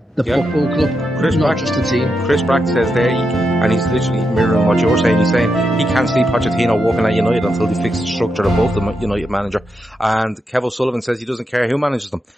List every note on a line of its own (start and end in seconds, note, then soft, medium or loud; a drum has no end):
0.28 0.71 F2 medium
0.28 1.26 F3 medium
0.28 1.26 A3 medium
0.28 0.44 F4 medium
0.28 0.44 F5 medium
0.28 0.45 F5 medium
0.28 concert bass drum medium
0.28 snare medium
0.28 crash soft
0.44 0.51 A3 soft
0.44 0.51 C4 soft
0.44 0.61 C4 medium
0.44 0.51 F4 medium
0.44 0.62 C5 medium
0.44 0.63 C5 medium
0.61 0.68 A3 soft
0.61 0.68 C4 soft
0.61 0.78 D4 medium
0.61 0.68 F4 soft
0.61 0.79 D5 medium
0.61 0.80 D5 medium
0.79 1.22 C2 medium
0.79 0.95 C4 medium
0.79 0.96 C5 medium
0.79 0.89 C5 medium
0.79 concert bass drum medium
0.79 snare medium
0.96 1.28 A3 medium
0.96 1.03 A3 medium
0.96 1.02 C4 medium
0.96 1.03 F4 medium
0.96 1.30 A4 medium
0.96 1.29 A4 medium
1.13 1.20 A3 medium
1.13 1.20 C4 medium
1.13 1.19 F4 medium
1.30 1.72 G2 medium
1.30 2.32 E3 medium
1.30 1.46 A#3 medium
1.30 2.33 A#3 medium
1.30 1.47 A#4 medium
1.30 1.39 A#4 medium
1.30 concert bass drum medium
1.30 snare medium
1.46 1.54 G3 medium
1.46 1.54 A#3 medium
1.46 1.55 C4 medium
1.46 1.53 E4 medium
1.46 1.64 C5 medium
1.46 1.63 C5 medium
1.64 1.70 G3 medium
1.64 1.70 A#3 medium
1.64 1.80 D4 medium
1.64 1.71 E4 medium
1.64 1.80 D5 medium
1.64 1.81 D5 medium
1.64 snare medium
1.81 2.23 G2 medium
1.81 1.97 C4 medium
1.81 1.87 C5 medium
1.81 1.97 C5 medium
1.81 concert bass drum medium
1.81 snare medium
1.98 2.04 G3 medium
1.98 2.04 A#3 medium
1.98 2.33 A#3 medium
1.98 2.04 E4 medium
1.98 2.30 A#4 medium
2.15 2.21 G3 medium
2.15 2.21 A#3 medium
2.15 2.21 E4 medium
2.15 snare soft
2.31 2.74 F2 medium
2.31 4.32 F3 medium
2.31 2.48 A3 medium
2.31 4.35 C4 medium
2.31 2.39 A4 medium
2.31 2.38 A4 medium
2.31 concert bass drum medium
2.31 snare medium
2.49 2.55 A3 medium
2.49 2.55 C4 medium
2.49 2.57 C4 medium
2.49 2.55 F4 medium
2.49 2.55 C5 medium
2.49 2.57 C5 medium
2.65 2.72 A3 medium
2.65 2.73 A#3 medium
2.65 2.72 C4 medium
2.65 2.72 F4 medium
2.65 2.72 A#4 medium
2.65 2.82 A#4 medium
2.82 3.25 C2 medium
2.82 4.32 A3 medium
2.82 4.32 A4 medium
2.82 concert bass drum medium
2.82 snare medium
3.00 3.06 A3 medium
3.00 3.07 C4 medium
3.00 3.06 F4 medium
3.17 3.23 A3 medium
3.17 3.23 C4 medium
3.17 3.23 F4 medium
3.33 3.76 F2 medium
3.33 concert bass drum medium
3.33 snare medium
3.51 3.57 A3 medium
3.51 3.57 C4 medium
3.51 3.57 F4 medium
3.68 3.74 A3 medium
3.68 3.74 C4 medium
3.68 3.74 F4 medium
3.68 snare medium
3.84 4.27 C2 medium
3.84 concert bass drum medium
3.84 snare medium
4.02 4.08 A3 medium
4.02 4.08 C4 medium
4.02 4.08 F4 medium
4.19 4.25 A3 medium
4.19 4.25 C4 medium
4.19 4.25 F4 medium
4.19 snare medium
4.34 4.80 F2 medium
4.34 5.38 D#3 medium
4.34 4.83 A3 medium
4.34 4.83 C4 medium
4.34 5.34 C4 medium
4.34 4.83 D#4 medium
4.34 4.42 A4 loud
4.34 4.40 A5 loud
4.34 4.43 A5 medium
4.34 concert bass drum medium
4.34 snare medium
4.34 crash soft
4.52 4.60 D#4 medium
4.52 4.58 D#5 medium
4.52 4.61 D#5 medium
4.69 4.86 F4 medium
4.69 4.85 F5 medium
4.69 4.78 F5 medium
4.85 5.32 F2 medium
4.85 5.34 A3 medium
4.85 5.34 C4 medium
4.85 5.34 D#4 medium
4.85 5.03 D#4 loud
4.85 5.03 D#5 medium
4.85 concert bass drum medium
4.85 snare medium
5.03 5.36 C4 medium
5.03 5.35 C5 medium
5.03 5.38 C5 medium
5.37 5.83 A#1 medium
5.37 5.89 D3 medium
5.37 6.24 A#3 medium
5.37 5.63 A#3 medium
5.37 5.89 D4 medium
5.37 5.54 D4 medium
5.37 5.43 D5 medium
5.37 5.54 D5 medium
5.37 concert bass drum medium
5.37 snare medium
5.53 5.86 E4 medium
5.53 5.86 E5 medium
5.63 5.75 A3 medium
5.71 snare medium
5.87 6.34 C2 medium
5.87 6.25 C3 medium
5.87 6.36 G3 medium
5.87 6.36 A#3 medium
5.87 6.38 C4 medium
5.87 6.07 D4 medium
5.87 6.04 D5 medium
5.87 5.96 D5 medium
5.87 concert bass drum medium
5.87 snare medium
6.05 6.41 E4 medium
6.05 6.37 E5 medium
6.22 snare soft
6.39 6.85 F2 medium
6.39 6.85 C3 medium
6.39 8.27 F3 medium
6.39 8.27 A3 medium
6.39 6.85 A3 medium
6.39 8.23 C4 medium
6.39 8.27 F4 medium
6.39 8.23 F5 medium
6.39 8.28 F5 medium
6.39 concert bass drum medium
6.39 snare medium
6.90 7.36 F2 medium
6.90 6.98 F3 medium
6.90 concert bass drum medium
6.90 snare medium
7.10 7.17 C3 medium
7.26 7.34 D3 medium
7.42 7.87 F2 medium
7.42 7.51 C3 medium
7.42 concert bass drum medium
7.42 snare medium
7.61 7.92 A2 medium
7.93 8.31 F2 medium
7.93 8.01 A#2 medium
7.93 concert bass drum medium
7.93 snare medium
8.11 8.26 C3 medium
8.27 8.43 D3 medium
8.43 8.59 F2 medium
8.43 8.59 C3 medium
8.43 8.58 F3 medium
8.43 8.58 A3 medium
8.43 8.59 A3 medium
8.43 8.58 C4 medium
8.43 8.59 F4 medium
8.43 8.63 F5 medium
8.43 8.60 F5 medium
8.43 concert bass drum medium
8.43 snare medium
8.43 crash medium